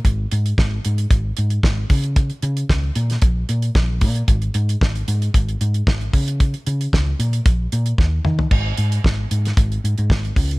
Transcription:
<<
  \new Staff \with { instrumentName = "Fingered electric bass" } { \clef bass \time 4/4 \key cis \mixolydian \tempo 4 = 113 gis,,8 gis,8 gis,,8 gis,8 gis,,8 gis,8 gis,,8 cis8~ | cis8 cis8 cis,8 ais,8 ais,,8 ais,8 ais,,8 ais,8 | gis,,8 gis,8 gis,,8 gis,8 gis,,8 gis,8 gis,,8 cis8~ | cis8 cis8 cis,8 ais,8 ais,,8 ais,8 dis,8 dis8 |
gis,,8 gis,8 gis,,8 gis,8 gis,,8 gis,16 gis,16 gis,,8 cis,8 | }
  \new DrumStaff \with { instrumentName = "Drums" } \drummode { \time 4/4 <hh bd>8 hh16 hh16 <bd sn>8 hh16 hh16 <hh bd>8 hh16 hh16 <bd sn>8 <hho bd>16 hh16 | <hh bd>16 hh16 hh16 hh16 <bd sn>8 hh16 <hh sn>16 <hh bd>8 hh16 hh16 <bd sn>8 <hho bd>16 hh16 | <hh bd>16 hh16 hh16 hh16 <bd sn>16 hh16 hh16 hh16 <hh bd>16 hh16 hh16 hh16 <bd sn>16 hh16 <hho bd>16 hh16 | <hh bd>16 hh16 hh16 hh16 <bd sn>8 hh16 hh16 <hh bd>8 hh16 hh16 <bd sn>8 toml16 tomfh16 |
<cymc bd>8 hh16 hh16 <bd sn>8 hh16 <hh sn>16 <hh bd>16 hh16 hh16 hh16 <bd sn>16 hh16 <hho bd>16 hh16 | }
>>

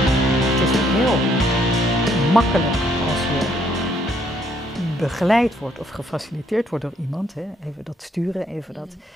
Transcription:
<<
  \new Staff \with { instrumentName = "Overdriven electric guitar" } { \time 4/4 \key c \lydian \tempo 4 = 89 <c g c' e' g' c''>8 <c' e' g' c''>16 <c' e' g' c''>16 <c g c' e' g' c''>8 <c' e' g' c''>16 <c' e' g' c''>16 <bes, f bes d' f' bes'>16 <bes d' f' bes'>16 <bes d' f' bes'>8 <bes, f bes d' f' bes'>8 <bes d' f' bes'>16 <bes d' f' bes'>16 | <f, c f a c' f'>8 <f a c' f'>16 <f a c' f'>16 <f, c f a c' f'>8 <f a c' f'>16 <f a c' f'>16 <d, a, d a fis'>16 <d a fis'>16 <a, d a fis'>8 <d, a, d a fis'>8 <c g c' e' g' c''>16 <c' e' g' c''>16 | <c g c' e' g' c''>8 <c' e' g' c''>16 <c' e' g' c''>16 <c g c' e' g' c''>8 <c' e' g' c''>16 <c' e' g' c''>16 <bes, f bes d' f' bes'>16 <bes d' f' bes'>16 <bes d' f' bes'>8 <bes, f bes d' f' bes'>8 <bes d' f' bes'>16 <bes d' f' bes'>16 | }
  \new Staff \with { instrumentName = "Overdriven electric guitar" } { \time 4/4 \key c \lydian <c g c' e' g' c''>2 <bes, f bes d' f' bes'>2 | <f, c f a c' f'>2 <d, a, d a fis'>4. <c g c' e' g' c''>8~ | <c g c' e' g' c''>2 <bes, f bes d' f' bes'>2 | }
  \new Staff \with { instrumentName = "Fingered electric bass" } { \clef bass \time 4/4 \key c \lydian c,2 bes,,4. fis,,8 | f,,2 d,,4. c,8 | c,2 bes,,4. g,,8 | }
  \new DrumStaff \with { instrumentName = "Drums" } \drummode { \time 4/4 <hh bd>8 hh8 <hh sn tamb>8 hh8 <hh bd>8 hh8 <hh sn tamb>8 <hh bd>8 | <hh bd>8 hh8 <hh sn tamb>8 hh8 <hh bd>8 hh8 <hh sn tamb>8 <hh bd>8 | <hh bd>8 hh8 <hh sn tamb>8 hh8 <hh bd>8 hh8 tommh8 toml16 bd16 | }
>>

